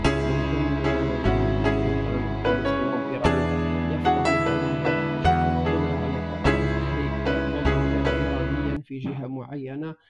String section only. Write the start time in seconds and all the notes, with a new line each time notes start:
Already playing: G#3 E4
0.04 C#3 E3
3.25 D3 G#3 B3 E4
6.45 C#3 E3